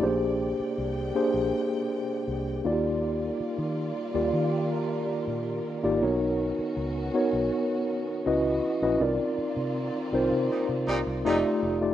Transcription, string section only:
0.00 2.63 C3 medium
0.00 2.63 G#3 medium
0.00 2.63 A#3 medium
0.00 2.61 D5 medium
0.04 2.63 G5 medium
2.65 8.22 D#3 medium
2.65 5.98 G3 medium
2.65 5.99 F4 medium
2.65 8.22 A#4 medium
2.65 5.99 D5 medium
6.02 8.98 B3 medium
6.02 8.99 C#4 medium
6.02 8.24 F#4 medium
8.26 9.00 E3 medium
8.26 9.01 F#4 medium
8.26 9.00 D#5 medium
9.01 11.94 D#3 medium
9.01 11.23 A#3 medium
9.01 11.23 C4 medium
9.01 11.23 F4 medium
9.01 11.94 D5 medium
11.26 11.94 G3 medium
11.26 11.94 A3 medium
11.26 11.94 F4 medium

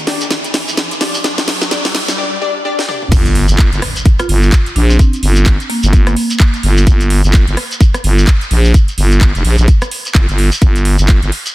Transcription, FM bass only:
3.12 3.47 G1 loud
3.49 3.70 G1 medium
3.72 3.81 G1 loud
4.29 4.51 G1 loud
4.76 4.98 A#1 loud
5.23 5.58 G1 loud
5.83 6.15 G1 loud
6.63 6.85 G1 loud
6.87 7.22 G1 loud
7.24 7.45 G1 medium
7.48 7.56 G1 loud
8.04 8.26 G1 loud
8.51 8.73 A#1 loud
8.98 9.33 G1 loud
9.35 9.43 F1 loud
9.45 9.56 A#1 loud
9.58 9.66 A#1 loud
10.15 10.26 G1 medium
10.29 10.50 G1 loud
10.62 10.97 G1 medium
10.99 11.20 G1 medium
11.22 11.31 G1 loud

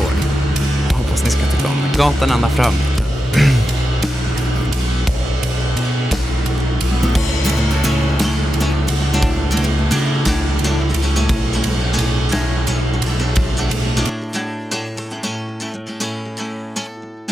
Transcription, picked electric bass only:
0.00 0.17 C#2 medium
0.21 0.52 C#2 medium
0.55 0.86 C#2 medium
0.90 1.21 C#2 loud
1.25 1.55 C#2 medium
1.59 1.90 C#3 medium
1.94 2.25 C#2 medium
2.29 2.60 C#2 medium
2.63 2.94 C#2 medium
2.98 3.29 B1 medium
3.33 3.63 B1 medium
3.67 3.98 B1 medium
4.01 4.32 B1 medium
4.37 4.68 B1 loud
4.71 5.02 B1 medium
5.07 5.37 B1 medium
5.42 5.72 B1 medium
5.76 6.06 B2 medium
6.11 6.41 B1 medium
6.45 6.76 B1 medium
6.81 7.11 B1 medium
7.15 7.45 C#2 medium
7.50 7.80 C#2 medium
7.85 8.15 C#2 medium
8.19 8.49 C#2 medium
8.54 8.84 C#2 medium
8.89 9.19 C#2 medium
9.23 9.53 C#2 loud
9.57 9.88 C#2 medium
9.92 10.22 C#3 medium
10.25 10.56 C#2 medium
10.60 10.91 C#2 loud
10.94 11.25 C#2 loud
11.29 11.60 B1 loud
11.64 11.95 B1 medium
11.98 12.29 B1 medium
12.33 12.64 B1 medium
12.68 12.99 B1 medium
13.01 13.32 B1 medium
13.37 13.68 B1 loud
13.70 14.01 B1 medium
14.05 14.09 B2 medium

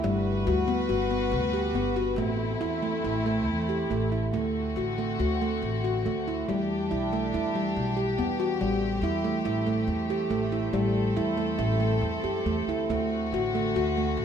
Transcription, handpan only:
0.04 0.35 G3 medium
0.47 0.62 F#4 medium
0.68 0.83 B3 medium
0.89 1.05 F#4 medium
1.11 1.41 B3 medium
1.53 1.69 G4 medium
1.75 1.90 B3 medium
1.96 2.12 F#4 medium
2.18 2.49 A3 medium
2.61 2.76 E4 medium
2.82 2.98 A3 medium
3.04 3.20 E4 medium
3.26 3.57 A3 medium
3.69 3.84 G4 medium
3.91 4.06 A3 medium
4.12 4.27 E4 medium
4.34 4.65 A3 medium
4.77 4.93 F#4 medium
4.98 5.14 A3 medium
5.20 5.35 F#4 medium
5.41 5.72 A3 medium
5.84 6.00 F#4 medium
6.06 6.21 A3 medium
6.28 6.43 E4 medium
6.49 6.79 G3 medium
6.91 7.06 E4 medium
7.13 7.28 A3 medium
7.34 7.50 E4 medium
7.55 7.86 G3 medium
7.97 8.12 G4 medium
8.18 8.34 B3 medium
8.40 8.55 F#4 medium
8.61 8.91 G3 medium
9.04 9.19 E4 medium
9.24 9.40 A3 medium
9.45 9.61 E4 medium
9.67 9.98 A3 medium
10.10 10.25 G4 medium
10.31 10.46 A3 medium
10.52 10.68 E4 medium
10.73 11.04 G3 medium
11.17 11.32 E4 medium
11.37 11.53 A3 medium
11.59 11.74 E4 medium
11.80 12.11 A3 medium
12.24 12.39 G4 medium
12.46 12.62 A3 medium
12.69 12.84 E4 medium
12.90 13.21 A3 medium
13.34 13.49 F#4 medium
13.55 13.70 A3 medium
13.76 13.91 F#4 medium
13.97 14.25 A3 medium

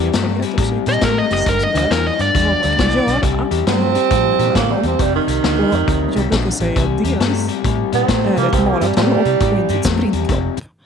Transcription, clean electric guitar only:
0.00 0.12 C3 medium
0.00 0.13 G3 medium
0.14 0.40 C3 medium
0.14 0.40 A3 medium
0.42 0.56 C3 medium
0.42 0.57 G3 medium
0.59 0.84 C3 medium
0.59 0.84 G3 medium
0.87 1.01 C3 medium
0.87 1.01 G3 medium
1.03 1.28 C3 medium
1.03 1.28 A3 medium
1.30 1.45 C3 medium
1.30 1.45 G3 medium
1.47 1.72 G2 medium
1.47 1.72 D3 medium
1.74 1.89 G2 medium
1.74 1.89 D3 medium
1.90 2.16 G2 medium
1.90 2.16 E3 medium
2.18 2.33 G2 medium
2.18 2.33 D3 medium
2.34 2.60 G2 medium
2.34 2.60 D3 medium
2.63 2.77 G2 medium
2.63 2.77 D3 medium
2.79 3.04 G2 medium
2.79 3.04 E3 medium
3.07 3.21 G2 medium
3.07 3.22 D3 medium
3.23 3.48 C3 medium
3.23 3.49 G3 medium
3.51 3.65 C3 medium
3.51 3.65 G3 medium
3.67 3.92 C3 medium
3.67 3.92 A3 medium
3.95 4.09 C3 medium
3.95 4.09 G3 medium
4.11 4.36 C3 medium
4.11 4.37 G3 medium
4.39 4.53 C3 medium
4.39 4.54 G3 medium
4.55 4.81 C3 medium
4.55 4.81 A3 medium
4.83 4.98 C3 medium
4.83 4.98 G3 medium
4.99 5.25 F2 medium
4.99 5.25 C3 medium
5.27 5.42 F2 medium
5.27 5.42 C3 medium
5.43 5.69 F2 medium
5.43 5.69 D3 medium
5.72 5.86 F2 medium
5.72 5.86 C3 medium
5.87 6.13 F2 medium
5.87 6.13 C3 medium
6.16 6.30 F2 medium
6.16 6.30 C3 medium
6.31 6.57 F2 medium
6.31 6.57 D3 medium
6.60 6.74 F2 medium
6.60 6.74 C3 medium
6.76 7.01 C3 medium
6.76 7.02 G3 medium
7.04 7.18 C3 medium
7.04 7.18 G3 medium
7.20 7.46 C3 medium
7.20 7.46 A3 medium
7.48 7.62 C3 medium
7.48 7.63 G3 medium
7.65 7.90 C3 medium
7.65 7.90 G3 medium
7.92 8.07 C3 medium
7.92 8.07 G3 medium
8.08 8.34 C3 medium
8.08 8.34 A3 medium
8.36 8.51 C3 medium
8.36 8.51 G3 medium
8.52 8.78 C3 medium
8.52 8.78 G3 medium
8.81 8.95 C3 medium
8.81 8.96 G3 medium
8.97 9.22 C3 medium
8.97 9.22 A3 medium
9.26 9.40 C3 medium
9.26 9.40 G3 medium
9.41 9.66 C3 medium
9.41 9.67 G3 loud
9.70 9.84 C3 medium
9.70 9.84 G3 medium
9.85 10.10 C3 medium
9.85 10.11 A3 medium
10.13 10.27 C3 medium
10.13 10.28 G3 medium
10.29 10.54 F2 medium
10.29 10.55 C3 medium
10.57 10.60 F2 medium
10.57 10.60 C3 medium

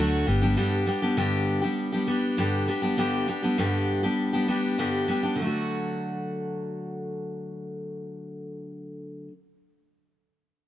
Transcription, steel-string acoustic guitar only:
0.00 0.28 D3 medium
0.00 0.26 F#3 medium
0.00 0.27 A3 medium
0.00 0.27 D4 medium
0.00 0.28 F#4 medium
0.27 0.42 G3 medium
0.27 0.42 B3 medium
0.27 0.41 D4 medium
0.27 0.41 G4 medium
0.42 0.56 G3 soft
0.42 0.56 B3 soft
0.42 0.56 D4 soft
0.42 0.56 G4 soft
0.56 0.87 G2 medium
0.56 0.87 D3 medium
0.56 0.85 G3 medium
0.56 0.86 B3 medium
0.56 0.87 D4 medium
0.56 0.87 G4 medium
0.87 1.02 G3 medium
0.87 1.02 B3 medium
0.87 1.02 D4 medium
0.87 1.01 G4 medium
1.02 1.16 G3 soft
1.02 1.17 B3 soft
1.02 1.17 D4 medium
1.02 1.17 G4 soft
1.17 1.62 G2 medium
1.17 1.62 D3 medium
1.17 1.63 G3 medium
1.17 1.62 B3 medium
1.17 1.62 D4 medium
1.17 1.60 G4 medium
1.62 1.93 G3 soft
1.62 1.93 B3 soft
1.62 1.92 D4 soft
1.62 1.91 G4 medium
1.92 2.06 G3 soft
1.92 2.07 B3 soft
1.92 2.07 D4 soft
1.92 2.08 G4 medium
2.07 2.37 G3 medium
2.07 2.37 B3 medium
2.07 2.37 D4 medium
2.07 2.38 G4 medium
2.37 2.68 G2 medium
2.37 2.68 D3 medium
2.37 2.66 G3 medium
2.37 2.67 B3 medium
2.37 2.68 D4 medium
2.37 2.68 G4 medium
2.67 2.83 G3 medium
2.67 2.82 B3 medium
2.67 2.82 D4 medium
2.67 2.81 G4 medium
2.82 2.97 G3 soft
2.82 2.97 B3 soft
2.82 2.98 D4 soft
2.82 2.97 G4 medium
2.97 3.28 G2 medium
2.97 3.28 D3 medium
2.97 3.26 G3 medium
2.97 3.27 B3 medium
2.97 3.27 D4 medium
2.97 3.28 G4 medium
3.28 3.43 G3 soft
3.28 3.43 B3 medium
3.28 3.42 D4 medium
3.28 3.41 G4 medium
3.43 3.57 G3 soft
3.43 3.58 B3 soft
3.43 3.58 D4 soft
3.43 3.58 G4 soft
3.58 4.03 G2 medium
3.58 4.03 D3 medium
3.58 4.03 G3 medium
3.58 4.03 B3 medium
3.58 4.03 D4 medium
3.58 4.02 G4 medium
4.03 4.34 G3 soft
4.03 4.33 B3 soft
4.03 4.32 D4 soft
4.03 4.32 G4 soft
4.33 4.47 G3 soft
4.33 4.47 B3 soft
4.33 4.48 D4 soft
4.33 4.48 G4 medium
4.48 4.78 G3 medium
4.48 4.78 B3 medium
4.48 4.78 D4 medium
4.48 4.79 G4 medium
4.78 5.08 G2 medium
4.78 5.09 D3 medium
4.78 5.07 G3 medium
4.78 5.08 B3 medium
4.78 5.08 D4 medium
4.78 5.09 G4 medium
5.08 5.23 G3 medium
5.08 5.23 B3 medium
5.08 5.23 D4 medium
5.08 5.22 G4 medium
5.23 5.38 G3 soft
5.23 5.39 B3 soft
5.23 5.39 D4 soft
5.23 5.38 G4 soft
5.36 9.28 D3 medium
5.36 9.29 F#3 medium
5.42 9.31 A3 medium
5.42 9.32 D4 medium
5.47 9.33 F#4 medium

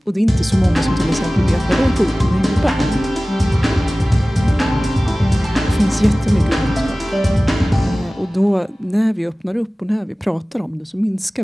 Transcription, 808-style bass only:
0.28 0.37 A1 loud
0.64 1.01 A1 loud
1.00 1.31 E1 loud
1.48 1.79 A1 loud
1.84 2.15 A1 loud
2.20 2.29 A1 loud
2.56 2.93 A1 loud
2.92 3.23 E1 loud
3.40 3.71 A1 loud
3.76 4.07 A1 loud
4.12 4.21 A1 loud
4.48 4.85 A1 loud
4.84 5.15 E1 loud
5.32 5.63 A1 loud
5.68 5.99 A1 loud
6.04 6.13 A1 loud
6.40 6.77 A1 loud
6.76 7.07 E1 loud
7.24 7.55 A1 medium
7.60 7.71 A1 loud
7.72 7.94 A1 loud

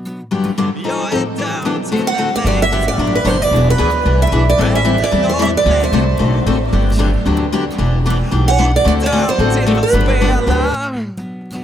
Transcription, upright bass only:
2.44 2.87 G1 medium
2.98 3.21 G1 medium
3.25 3.47 F#1 medium
3.51 3.73 E1 medium
3.79 4.01 D2 medium
4.05 4.28 C2 medium
4.32 4.55 B1 medium
4.59 5.01 A1 medium
5.12 5.55 E2 medium
5.65 5.87 D2 medium
5.92 6.15 C2 medium
6.19 6.42 B1 medium
6.46 6.69 A1 medium
6.73 7.15 G1 medium
7.26 7.68 D2 medium
7.79 8.21 E1 medium
8.32 8.75 B1 medium
8.85 9.28 D2 medium
9.38 9.81 A1 medium
9.93 10.35 G1 medium
10.47 10.76 D2 medium

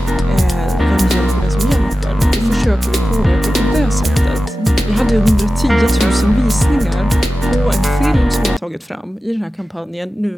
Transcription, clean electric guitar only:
0.07 0.19 B3 medium
0.07 0.19 D4 medium
0.07 0.19 F4 medium
0.07 0.19 A#4 medium
0.79 1.08 B3 loud
0.79 1.07 D4 medium
0.79 1.07 F4 medium
0.79 1.07 A#4 loud
1.10 1.30 B3 loud
1.10 1.30 D4 medium
1.10 1.30 F4 medium
1.10 1.30 A#4 loud
1.71 1.91 B3 medium
1.71 1.91 D4 medium
1.71 1.91 F4 medium
1.71 1.91 A#4 loud
2.22 2.33 B3 medium
2.22 2.33 D4 medium
2.22 2.33 F4 medium
2.22 2.33 A#4 loud
2.52 2.63 B3 medium
2.52 2.63 D4 medium
2.52 2.63 F4 medium
2.52 2.63 A#4 medium
3.25 3.53 B3 loud
3.25 3.53 D4 medium
3.25 3.53 F4 medium
3.25 3.53 A#4 loud
3.55 3.75 B3 loud
3.55 3.75 D4 medium
3.55 3.75 F4 medium
3.55 3.75 A#4 loud
4.16 4.36 B3 loud
4.16 4.36 D4 medium
4.16 4.36 F4 medium
4.16 4.36 A#4 loud
4.67 4.78 B3 medium
4.67 4.78 D4 medium
4.67 4.78 F4 medium
4.67 4.78 A#4 loud
4.97 5.09 B3 medium
4.97 5.09 D4 medium
4.97 5.08 F4 medium
4.97 5.09 A#4 medium
5.70 5.98 B3 loud
5.70 5.98 D4 medium
5.70 5.98 F4 medium
5.70 5.98 A#4 loud
6.00 6.20 B3 loud
6.00 6.20 D4 medium
6.00 6.20 F4 medium
6.00 6.20 A#4 loud
6.61 6.81 B3 loud
6.61 6.81 D4 medium
6.61 6.81 F4 medium
6.61 6.81 A#4 loud
7.11 7.23 B3 medium
7.11 7.23 D4 medium
7.11 7.23 F4 medium
7.11 7.23 A#4 loud
7.42 7.53 B3 medium
7.42 7.53 D4 medium
7.42 7.53 F4 medium
7.42 7.53 A#4 medium
8.14 8.42 B3 loud
8.14 8.42 D4 medium
8.14 8.42 F4 loud
8.14 8.42 A#4 loud
8.45 8.57 B3 loud
8.45 8.57 D4 medium
8.45 8.57 F4 medium
8.45 8.57 A#4 loud

